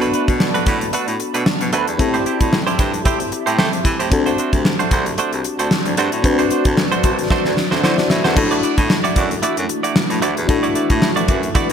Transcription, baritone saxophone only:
0.28 0.48 B2 medium
0.67 0.87 A2 medium
1.08 1.17 A2 medium
1.34 1.43 B2 medium
1.61 1.70 B2 medium
1.73 1.84 D2 medium
1.87 1.96 E2 medium
1.99 2.19 A2 medium
2.41 2.60 A2 medium
2.79 2.99 G2 medium
3.46 3.55 A2 medium
3.58 3.69 A3 loud
3.85 3.96 E3 medium
4.00 4.09 A2 medium
4.12 4.32 D2 loud
4.53 4.73 D2 medium
4.91 5.11 C2 medium
5.32 5.41 C2 medium
5.59 5.68 D2 medium
5.86 5.95 D2 medium
5.97 6.08 G2 medium
6.12 6.21 A2 medium
6.24 6.44 D2 loud
6.65 6.85 D2 medium
7.04 7.24 C2 medium
7.45 7.54 D2 medium
7.71 7.80 D2 medium
7.83 7.94 D3 medium
8.10 8.21 A2 medium
8.25 8.34 E2 medium
8.37 8.56 A2 medium
8.78 8.98 A2 loud
9.16 9.36 F#2 medium
9.57 9.66 F#2 medium
10.10 10.19 A2 medium
10.22 10.33 D2 medium
10.37 10.46 E2 medium
10.49 10.69 A2 loud
10.90 11.10 A2 loud
11.29 11.48 F#2 medium

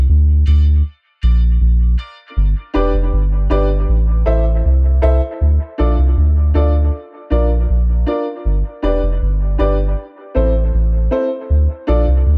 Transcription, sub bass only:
0.09 0.44 D2 loud
0.47 0.82 D2 loud
1.23 1.58 A#1 loud
1.61 1.96 A#1 loud
2.37 2.54 G1 loud
2.75 2.93 E1 medium
2.94 3.11 F1 medium
3.13 3.48 G1 loud
3.51 3.86 G1 loud
3.89 4.24 A1 loud
4.27 4.62 A1 loud
4.65 5.00 C2 loud
5.03 5.21 C2 loud
5.41 5.59 D2 loud
5.80 5.97 A#1 medium
5.98 6.16 C2 medium
6.17 6.53 D2 medium
6.55 6.90 D2 medium
7.31 7.67 A#1 loud
7.70 8.05 A#1 loud
8.45 8.63 G1 loud
8.83 9.01 E1 medium
9.03 9.20 F1 medium
9.22 9.57 G1 medium
9.60 9.95 G1 medium
10.36 10.71 A1 loud
10.74 11.09 A1 loud
11.50 11.68 D2 loud
11.89 12.06 A#1 medium
12.08 12.25 C2 medium
12.26 12.37 D2 medium

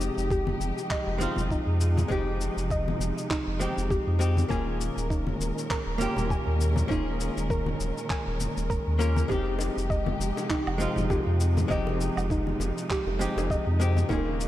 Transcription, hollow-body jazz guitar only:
0.00 1.17 G#3 medium
0.00 1.17 C4 medium
0.00 1.18 D#4 medium
0.00 1.18 G4 medium
1.18 2.06 G#3 medium
1.18 2.07 C4 medium
1.18 2.07 D#4 medium
1.18 2.08 F4 loud
2.08 3.56 G#3 medium
2.08 3.57 C4 medium
2.08 3.57 D#4 medium
2.08 3.58 G4 medium
3.59 4.17 G#3 medium
3.59 4.17 C4 medium
3.59 4.17 D#4 medium
3.59 4.18 G4 medium
4.19 4.47 G#3 medium
4.19 4.47 C4 medium
4.19 4.47 D#4 medium
4.19 4.47 G4 medium
4.49 5.96 A#3 medium
4.49 5.97 C#4 medium
4.49 5.98 F4 medium
4.49 5.98 G#4 medium
5.98 6.86 A#3 medium
5.98 6.87 C#4 medium
5.98 6.87 F4 medium
5.98 6.88 G4 loud
6.88 8.36 A#3 medium
6.88 8.37 C#4 medium
6.88 8.37 F4 medium
6.88 8.38 G#4 medium
8.99 9.26 A#3 medium
8.99 9.27 C#4 medium
8.99 9.27 F4 medium
8.99 9.27 A#4 loud
9.28 10.76 G#3 medium
9.28 10.77 C4 medium
9.28 10.77 D#4 medium
9.28 10.78 G4 medium
10.78 11.66 G#3 medium
10.78 11.67 C4 medium
10.78 11.67 D#4 medium
10.78 11.68 F4 medium
11.68 13.16 G#3 medium
11.68 13.16 C4 medium
11.68 13.17 D#4 medium
11.68 13.18 G4 medium
13.19 13.77 G#3 medium
13.19 13.77 C4 medium
13.19 13.77 D#4 medium
13.19 13.78 G4 medium
13.80 14.07 G#3 medium
13.80 14.07 C4 medium
13.80 14.07 D#4 medium
13.80 14.08 G4 medium
14.09 14.48 A#3 medium
14.09 14.48 C#4 medium
14.09 14.48 F4 medium
14.09 14.48 G#4 medium

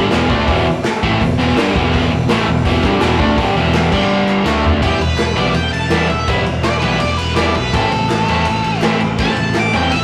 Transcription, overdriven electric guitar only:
0.00 0.11 G2 loud
0.00 0.12 D3 loud
0.00 0.12 G3 loud
0.12 0.30 E2 medium
0.12 0.29 B2 medium
0.12 0.30 E3 loud
0.29 0.47 D3 loud
0.29 0.48 A3 loud
0.29 0.49 D4 loud
0.47 0.66 E2 medium
0.47 0.66 B2 loud
0.47 0.66 E3 loud
1.03 1.21 A2 medium
1.03 1.21 E3 medium
1.03 1.21 A3 medium
1.21 1.36 E2 medium
1.21 1.36 B2 medium
1.38 1.57 E2 medium
1.38 1.57 B2 medium
1.38 1.57 E3 loud
1.58 1.75 G2 loud
1.58 1.76 D3 loud
1.58 1.76 G3 loud
1.75 1.91 E2 medium
1.75 1.91 B2 loud
1.75 1.92 E3 loud
1.92 2.10 E2 loud
1.92 2.11 B2 loud
1.92 2.11 E3 loud
2.11 2.26 E2 medium
2.11 2.26 B2 medium
2.30 2.47 A2 loud
2.30 2.48 E3 loud
2.30 2.48 A3 loud
2.48 2.62 E2 medium
2.48 2.62 B2 medium
2.65 2.83 E2 medium
2.65 2.83 B2 loud
2.65 2.84 E3 loud
2.83 3.00 G2 loud
2.83 3.01 D3 loud
2.83 3.02 G3 loud
3.00 3.19 E2 medium
3.00 3.18 B2 loud
3.00 3.18 E3 loud
3.18 3.36 D3 loud
3.18 3.37 A3 loud
3.18 3.37 D4 loud
3.37 3.55 G2 medium
3.37 3.55 D3 medium
3.37 3.56 G3 loud
3.56 3.91 E2 loud
3.56 3.92 B2 medium
3.56 3.92 E3 loud
3.91 4.46 G2 medium
3.91 4.43 D3 loud
3.91 4.45 G3 loud
4.44 4.81 D3 medium
4.44 4.82 A3 loud
4.44 4.82 D4 medium
4.82 4.97 E3 medium
4.82 4.98 G3 medium
4.82 4.97 B3 medium
4.82 4.98 E4 loud
5.36 5.52 E3 medium
5.36 5.52 G3 medium
5.36 5.52 B3 loud
5.36 5.52 E4 loud
5.91 6.06 E3 medium
5.91 6.07 G3 medium
5.91 6.07 B3 medium
5.91 6.07 E4 loud
6.28 6.43 E3 medium
6.28 6.43 G3 medium
6.28 6.43 B3 medium
6.28 6.44 E4 loud
6.83 6.98 E3 medium
6.83 6.98 G3 medium
6.83 6.99 B3 medium
6.83 6.99 E4 loud
7.37 7.52 E3 loud
7.37 7.52 G3 medium
7.37 7.53 B3 medium
7.37 7.53 E4 medium
7.73 7.89 A2 medium
7.73 7.89 E3 medium
7.73 7.89 A3 loud
7.73 7.89 C4 loud
7.73 7.90 E4 loud
8.29 8.44 A2 medium
8.29 8.44 E3 medium
8.29 8.44 A3 medium
8.29 8.44 C4 medium
8.29 8.45 E4 loud
8.83 8.98 A2 medium
8.83 8.98 E3 medium
8.83 8.99 A3 loud
8.83 8.99 C4 medium
8.83 8.99 E4 loud
9.20 9.35 A2 medium
9.20 9.35 E3 medium
9.20 9.35 A3 medium
9.20 9.36 C4 medium
9.20 9.36 E4 medium
9.73 9.89 A2 medium
9.73 9.89 E3 medium
9.73 9.89 A3 medium
9.73 9.90 C4 medium
9.73 9.90 E4 medium

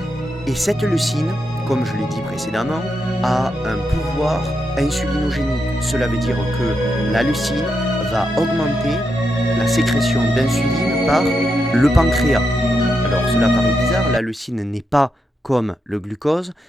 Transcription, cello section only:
0.00 0.23 D#3 medium
0.24 0.71 E3 medium
0.71 2.07 D#3 medium
2.10 2.34 C#3 medium
2.34 2.57 E3 medium
2.58 3.50 F#3 medium
3.51 4.88 D#3 medium
4.88 5.34 F#3 medium
5.34 5.79 B3 medium
5.80 6.27 A#3 medium
6.27 7.66 G#3 medium
7.67 8.12 F#3 medium
8.13 9.02 G#3 medium
9.04 10.41 A#3 loud
10.45 11.83 C#4 loud
11.86 12.56 B3 loud
12.58 12.81 A#3 loud
12.83 13.06 F#3 medium
13.07 13.31 G#3 loud
13.31 13.78 A#3 loud
13.80 14.18 B3 loud

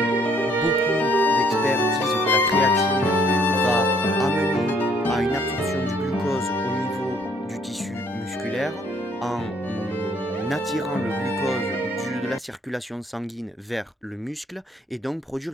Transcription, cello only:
0.00 0.49 A#4 medium
0.50 0.99 A#4 medium
1.01 1.50 G4 medium
1.52 1.60 A4 medium
1.77 2.01 F#4 medium
2.02 2.51 F#4 medium
2.53 3.01 G4 medium
3.03 3.27 A4 medium
3.28 3.36 F#4 medium
3.52 4.05 A4 medium
4.04 4.29 G4 medium
4.29 4.57 A#4 medium
4.55 5.05 F4 medium
5.05 5.60 G4 medium
5.58 6.14 A4 medium
6.13 7.53 G4 medium
8.33 8.82 G4 soft
8.86 9.40 F4 soft
9.38 9.92 F#4 soft
9.91 10.97 A4 medium
10.96 12.38 A#4 medium

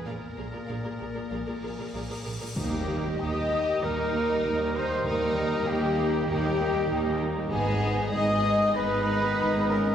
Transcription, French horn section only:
0.05 2.21 A#3 medium
2.56 3.16 G4 medium
3.20 3.82 D#5 medium
3.83 4.73 A#4 medium
4.75 5.06 C5 medium
5.06 5.66 A#4 loud
5.69 6.26 G4 loud
6.27 7.18 G4 loud
7.48 8.08 G#4 loud
8.10 8.73 D#5 loud
8.72 9.65 B4 loud
9.66 9.95 A#4 medium

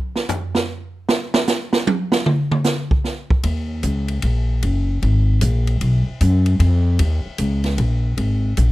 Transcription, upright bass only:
3.44 3.83 D#2 medium
3.83 4.22 C#2 medium
4.23 4.62 A#1 medium
4.63 5.01 F#1 medium
5.02 5.41 G#1 medium
5.42 5.80 A#1 medium
5.81 6.05 B1 medium
6.07 muted upright bass stroke soft
6.21 6.59 F#2 medium
6.59 6.98 F2 medium
6.99 7.23 D#2 medium
7.25 muted upright bass stroke soft
7.39 7.78 C#2 medium
7.78 8.17 A#1 medium
8.17 8.56 G#1 medium
8.57 8.71 A#1 medium

